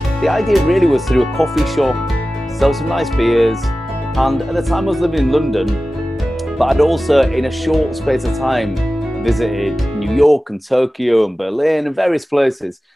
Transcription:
<<
  \new Staff \with { instrumentName = "Steel-string acoustic guitar" } { \time 4/4 \key a \major \tempo 4 = 117 cis''8 r16 a'16 cis''16 r8 b'8 r16 cis''16 r16 cis''16 r16 b'16 r16 | a'16 r8 cis''8 r16 b'16 r16 a'8 cis''16 r8. e''16 r16 | r1 | r1 |
r1 | }
  \new Staff \with { instrumentName = "Electric slide guitar" } { \time 4/4 \key a \major r1 | r1 | r4 e'8 fis'8 e'4 gis'8 a'8 | b'8 gis'8 gis'8 fis'8 e'4. r8 |
r4 e'8 fis'8 e'8 fis'8 gis'8 a'8 | }
  \new Staff \with { instrumentName = "Pedal steel guitar" } { \time 4/4 \key a \major cis'2 fis'8 e'4. | e'4 cis'4 e'8 fis'8 e'4 | r1 | r1 |
r1 | }
  \new Staff \with { instrumentName = "Nylon-string guitar" } { \time 4/4 \key a \major <a, e a cis' a'>8 <e a cis' a'>8 <a, e a cis' a'>8 <e a cis' a'>16 <a cis' a'>8 <a cis' a'>8. <a, e a cis' a'>8 <e a cis' a'>16 <a cis' a'>16 | <a, e a cis' a'>8 <e a cis' a'>8 <a, e a cis' a'>8 <e a cis' a'>16 <a cis' a'>8 <a cis' a'>8. <a, e a cis' a'>8 <e a cis' a'>16 <a cis' a'>16 | <a, e a cis' e'>8 <e a cis' e'>16 <a cis' e'>16 <a, e a cis' e'>8 <e a cis' e'>16 <a cis' e'>16 <e a cis' e'>16 <a cis' e'>8 <a cis' e'>16 <a, e a cis' e'>8 <e a cis' e'>8 | <e, b, e gis b e'>8 <e gis b e'>16 <e gis b e'>16 <e, b, e gis b e'>8 <e gis b e'>16 <e gis b e'>16 <e gis b e'>16 <e gis b e'>8 <e gis b e'>16 <e, b, e gis b e'>8 <e a cis' e'>8 |
<a, e a cis' e'>8 <e a cis' e'>16 <a cis' e'>16 <a, e a cis' e'>8 <e a cis' e'>16 <a cis' e'>16 <e a cis' e'>16 <a cis' e'>8 <a cis' e'>16 <a, e a cis' e'>8 <e a cis' e'>8 | }
  \new Staff \with { instrumentName = "Fingered electric bass" } { \clef bass \time 4/4 \key a \major a,,8. a,,16 a,,4 a,,4. gis,,8 | a,,8. a,,16 a,,4 a,,4. gis,,8 | a,,8. a,,16 a,,4 a,,4. fis,,8 | e,,8. e,,16 e,,4 e,,4. a,,8~ |
a,,8. a,,16 a,,4 a,,4. cis,8 | }
  \new DrumStaff \with { instrumentName = "Drums" } \drummode { \time 4/4 <cymc bd>4 <hc bd>4 bd4 <hc bd>4 | bd4 bd4 bd4 bd4 | bd4 bd4 bd4 bd4 | bd4 bd4 bd4 bd4 |
bd4 bd4 bd4 bd4 | }
>>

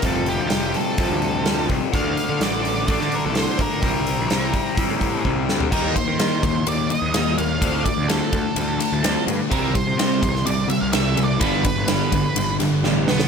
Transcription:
<<
  \new Staff \with { instrumentName = "Lead electric guitar" } { \time 4/4 \key d \minor \tempo 4 = 126 a'8 g'4 a'2 r8 | f''4 d''4 d''8 bes'16 a'16 c''8 bes'8~ | bes'2. r4 | bes'8 c''4. d''8 ees''4 f''8~ |
f''8 d''8 a'2~ a'8 r8 | bes'8 c''4. d''8 e''16 f''16 \tuplet 3/2 { e''4 d''8 } | b'8 b'2 r4 <b b'>8 | }
  \new Staff \with { instrumentName = "Clean electric guitar" } { \clef bass \time 4/4 \key d \minor <f g c'>8 <f g>8 <f g>8 <f g>8 <f g c'>8 <f g>8 <f g c'>8 <f g>8 | <d a d'>8 <d a>8 <d a>8 <d a>8 <d a d'>8 <d a>8 <d a d'>8 <d a>8 | <c e g>8 <c e>8 <c e>8 <c e>8 <c e g>8 <c e>8 <c e g>8 <c e>8 | <g bes ees' g'>8 r8 <g bes ees' g'>8 r4. <g bes ees' g'>8 r8 |
<f c' d' a'>8 r8 <f c' d' a'>8 r4. <f c' d' a'>8 r8 | <g c' d' g'>8 r8 <g c' d' g'>8 r4. <g c' d' g'>8 r8 | <g b d' g'>8 r8 <g b d' g'>8 r4. <g b d' g'>8 r8 | }
  \new Staff \with { instrumentName = "Distorted electric guitar" } { \clef bass \time 4/4 \key d \minor <f, c f>2 <f, c f>2 | <d a d'>2 <d a d'>2 | <c g c'>2 <c g c'>2 | <ees bes ees'>8 <ees bes>8 <ees bes>8 <ees bes>8 <ees bes>8 <ees bes>8 <ees bes>8 <ees bes>8 |
<d a d'>8 <d a>8 <d a>8 <d a>8 <d a>8 <d a>8 <d a>8 <d a>8 | <c g c'>8 <c g>8 <c g>8 <c g>8 <c g>8 <c g>8 <c g>8 <c g>8 | <g, d g>8 <g, d>8 <g, d>8 <g, d>8 <g, d>8 <g, d>8 <g, d>8 <g, d>8 | }
  \new Staff \with { instrumentName = "Overdriven electric guitar" } { \clef bass \time 4/4 \key d \minor r1 | r1 | r1 | r1 |
r1 | <c g c'>8 <c g>8 <c g>8 <c g>8 <c g>8 <c g>8 <c g>8 <c g>8 | <g, d g>8 <g, d>8 <g, d>8 <g, d>8 <g, d>8 <g, d>8 <g, d>8 <g, d>8 | }
  \new Staff \with { instrumentName = "Picked electric bass" } { \clef bass \time 4/4 \key d \minor f,,8. d,16 f,,8 r8. d,4~ d,16 c,16 r16 | d,8 r16 d16 a,,4~ a,,16 d8 c,8 r8. | c,8. bes,,16 c,8 r8. a,8. c,8 d,8 | ees,8 r16 ees8. ees,8 ees,8 r16 ees,8. ees,8 |
d,8 r16 d,8 r16 d,16 r16 d,8 r16 d,8 r16 g,16 r16 | c,8 r16 c8. c,8 c,8 r16 c,8. c,8 | g,,8 r16 g,,8 r16 g,,16 r16 g,,8 g,,8 a,,8 b,,8 | }
  \new DrumStaff \with { instrumentName = "Drums" } \drummode { \time 4/4 <hho bd>8 hho8 <hho sn>8 hho8 <hho bd>8 hho8 <hho sn>8 <hho bd>8 | <hho bd>8 hho8 <hho sn>8 hho8 <hho bd>16 sn16 hho8 <hho sn>8 <hho bd>8 | <hho bd>8 hho8 <hho sn>8 <hho bd>8 <hho bd>8 <hho bd>8 bd8 sn16 tomfh16 | <cymc bd>8 <bd cymr>8 <cymr sn>8 <bd cymr>8 cymr8 cymr8 <cymr sn>8 cymr8 |
<bd cymr>8 <bd cymr>8 <cymr sn>8 <bd cymr>8 cymr8 <cymr sn>8 <cymr sn>8 cymr8 | <bd cymr>8 <bd cymr>8 <cymr sn>8 <bd cymr>16 sn16 cymr8 cymr8 <cymr sn>8 cymr8 | <bd cymr>8 <bd cymr>8 <cymr sn>8 <bd cymr>8 cymr8 <cymr sn>8 sn8 sn16 sn16 | }
>>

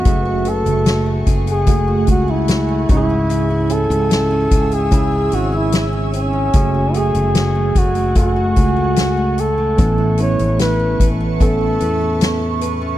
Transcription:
<<
  \new Staff \with { instrumentName = "Ambient pad" } { \time 4/4 \key fis \minor \tempo 4 = 74 << { <a fis'' cis'''>2.~ <a fis'' cis'''>8 <cis'' e'' e'''>8~ | <cis'' e'' e'''>1 | <a fis'' cis'''>1 | <b' e'' cis'''>1 | } \\ { gis''1~ | gis''1~ | gis''1 | a''1 | } >> }
  \new Staff \with { instrumentName = "Flugelhorn" } { \time 4/4 \key fis \minor fis'8 a'4 r16 gis'8. fis'16 e'8. e'8~ | e'8 a'4~ a'16 gis'8. fis'16 e'8 r16 cis'8~ | cis'8 gis'4 fis'8 fis'4. a'8~ | a'8 cis''8 b'8. r16 a'4. r8 | }
  \new Staff \with { instrumentName = "Tine electric piano" } { \time 4/4 \key fis \minor <a fis' gis'>8 <a fis' a'>4. <a fis' gis'>4. <cis' e' fis' gis'>8~ | <cis' e' fis' gis'>8 <cis' e'>4. <cis' e' gis'>2 | <a fis' gis'>8 <a fis' gis'>4. <a fis' a'>2 | <b cis' a'>8 <b cis' e'>4. <b cis' a'>2 | }
  \new Staff \with { instrumentName = "Tine electric piano" } { \clef bass \time 4/4 \key fis \minor cis4. r2 gis,8~ | gis,4 r2. | cis4. r2 r8 | <a, e>4. r2 r8 | }
  \new Staff \with { instrumentName = "Steel-string acoustic guitar" } { \time 4/4 \key fis \minor fis,16 fis'8 a16 fis'16 a16 gis'16 a16 fis,16 fis'16 gis'16 a16 fis'16 a16 cis16 cis'16 | cis16 e'8 cis'16 e'16 cis'16 gis'16 cis'16 cis16 e'16 gis'16 cis'16 e'16 cis'16 gis'16 cis'16 | fis,16 fis'16 gis'16 a16 fis'16 a16 gis'16 a16 fis,16 fis'16 gis'16 a16 fis'16 a8 a16 | a16 e'16 b'16 cis'16 e'16 cis'16 b'16 cis'16 a16 e'16 b'16 cis'16 e'16 cis'16 b'16 cis'16 | }
  \new Staff \with { instrumentName = "Fretless electric bass" } { \clef bass \time 4/4 \key fis \minor fis,,8. fis,,8. fis,,4 cis,4 cis,8~ | cis,8. cis,8. cis,4 gis,,4. | fis,,8. fis,,8. fis,,4 cis,4. | a,,8. a,,8. a,,4 e,4. | }
  \new DrumStaff \with { instrumentName = "Drums" } \drummode { \time 4/4 <hh bd>8 hh16 hh16 <hh sn>8 <hh bd>16 hh16 <hh bd>8 <hh bd>8 <hh sn>8 <hh bd>8 | hh8 hh16 hh16 <hh sn>8 <hh bd>16 hh16 <hh bd>8 hh8 <hh sn>8 hh8 | <hh bd>8 hh16 hh16 <hh sn>8 <hh bd>16 hh16 <hh bd>8 <hh bd>8 <hh sn>8 hh8 | <hh bd>8 hh16 hh16 <hh sn>8 <hh bd>8 <hh bd>8 hh8 <hh sn>8 hh8 | }
>>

